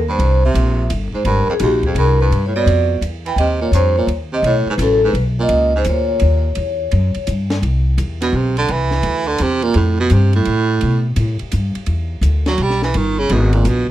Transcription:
Already playing: D#2
0.09 G2 C5
0.19 C2, ride
0.45 C3 E5
0.54 A#1, hi-hat pedal, ride
0.90 G1, hi-hat pedal, ride
1.14 G#2 C5, muted upright bass stroke
1.25 G#1 G2 A#4, ride
1.48 F2 G#4, muted upright bass stroke
1.59 A#1 C#2 D#2 F#4 G4, hi-hat pedal, ride
1.83 F2 G#4, kick, ride
1.95 C2 G2 A#4, ride
2.21 G2 B4
2.31 G2, ride
2.46 A2 C#5
2.56 B2 D5
2.66 F2, ride
3.01 E2, hi-hat pedal, ride
3.26 E3 G5, ride
3.36 D#2 C3 D#5, ride
3.61 A#2 C#5
3.72 F2 G2 C5, hi-hat pedal, ride
3.97 A#2 C#5
4.07 D#2, ride
4.33 C3 D#5
4.42 B1 A2 C#5, ride
4.66 G#2 B4, muted upright bass stroke
4.78 A1 F#2 A4, hi-hat pedal, ride
5.04 G#2
5.13 B1, ride
5.40 A#2 D#5
5.49 C#2, ride
5.76 G#2 C5
5.85 D2 A#2, hi-hat pedal, ride
5.90 C#5
6.20 D#2, ride
6.55 E2, ride
6.91 F#2, ride
7.14 muted upright bass stroke, ride
7.27 G2, hi-hat pedal, ride
7.50 snare, ride
7.62 C2, ride
7.98 E2, hi-hat pedal, ride
8.22 B2, snare, ride
8.32 B1 C3
8.57 D3, ride
8.68 C2 E3, ride
8.91 snare
9.03 D2, ride
9.27 D3
9.38 E2 C3, hi-hat pedal, ride
9.62 A#2, ride
9.74 F2 A2, ride
10.00 B2
10.10 G2 C3, hi-hat pedal, ride
10.33 A2, ride
10.45 A2, ride
10.81 B2, ride
11.16 A2, hi-hat pedal, ride
11.39 muted upright bass stroke, ride
11.52 G2, hi-hat pedal, ride
11.75 muted upright bass stroke, ride
11.86 E2, ride
12.21 D2, hi-hat pedal, ride
12.46 F#3, snare, ride
12.58 B1, ride
12.63 G3
12.70 snare
12.82 E3, snare
12.94 G1 D#3, ride
13.19 C#3
13.29 G#1 B2, ride
13.53 A#2, ride
13.65 A#1 B2, hi-hat pedal, ride

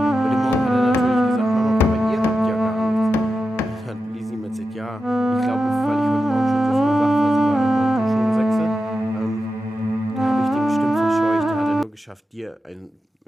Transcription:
Already playing: A2 D4
0.13 C4
0.53 frame drum
0.68 B3
0.95 frame drum
1.37 A3
1.80 frame drum
2.24 frame drum
3.14 frame drum
3.59 frame drum
4.49 A2
4.97 B3
5.41 C4
5.85 D4
6.22 D4
6.30 C4
6.72 D4
7.56 C4
7.98 A3
10.12 C4
10.54 D4
10.97 E4
11.41 D4
11.47 E4
11.55 D4

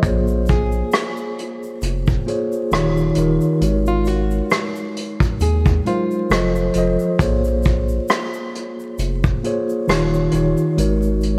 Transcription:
0.03 A#1 A#3 F4 G#4 C5 C#5, kick, closed hi-hat, shaker
0.28 shaker
0.46 G#4, kick, closed hi-hat, shaker
0.72 shaker
0.92 cross-stick, closed hi-hat, shaker
1.17 shaker
1.39 closed hi-hat
1.63 shaker
1.82 F1, closed hi-hat, shaker
2.07 kick, shaker
2.26 A#3 F4 G#4 C5 C#5, closed hi-hat
2.52 shaker
2.71 D#1 D#3 D#4 F4 G4 C#5, cross-stick, closed hi-hat, shaker
2.97 shaker
3.15 D#1 D#3 D#4 F4 G4, closed hi-hat, shaker
3.19 A#4
3.41 shaker
3.61 G#1 G#3 D#4 F#4 A#4 C#5, closed hi-hat, shaker
3.86 F4, shaker
4.05 F#4, closed hi-hat, shaker
4.31 shaker
4.50 cross-stick, closed hi-hat, shaker
4.76 shaker
4.96 closed hi-hat
5.20 kick, shaker
5.40 D#2 G#4, closed hi-hat, shaker
5.65 kick, shaker
5.85 F#3 G#3 D#4 F4 A#4 C5, closed hi-hat
6.11 shaker
6.29 F1 F3 F4 A4 C5 D#5, cross-stick, closed hi-hat, shaker
6.55 shaker
6.73 F1 F3 F4 A4 C5, closed hi-hat, shaker
6.78 D#5
6.99 shaker
7.19 A#1 A#3 F4 G#4 C5 C#5, kick, closed hi-hat, shaker
7.44 shaker
7.63 kick, closed hi-hat, shaker
7.89 shaker
8.08 cross-stick, closed hi-hat, shaker
8.33 shaker
8.55 closed hi-hat
8.80 shaker
8.98 F1, closed hi-hat, shaker
9.24 kick, shaker
9.44 A#3 F4 G#4 C5 C#5, closed hi-hat
9.69 shaker
9.87 D#1 D#3 D#4 F4 G4 C#5, cross-stick, closed hi-hat, shaker
10.14 shaker
10.31 D#1 D#3 D#4 F4 G4 C#5, closed hi-hat, shaker
10.57 shaker
10.77 G#1 G#3 D#4 F#4 A#4 C#5, closed hi-hat, shaker
11.02 shaker
11.21 closed hi-hat, shaker

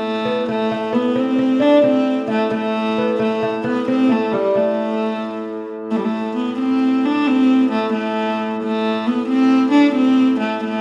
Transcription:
Already playing: A2 A3
0.25 B3
0.46 A2 A3
0.71 A3
0.93 B3
1.16 C4
1.38 C4
1.60 D4
1.84 C4
2.28 A3
2.51 A3
2.98 B3
3.19 A3
3.43 A3
3.64 B3
3.88 C4
4.09 A3
4.32 G3
4.55 A3
5.91 A2 A3
5.96 G3
6.05 A3
6.36 B3
6.59 C4
7.05 D4
7.27 C4
7.72 A3
7.93 A3
8.63 A3
9.07 B3
9.28 C4
9.71 D4
9.95 C4
10.40 A3
10.64 A3

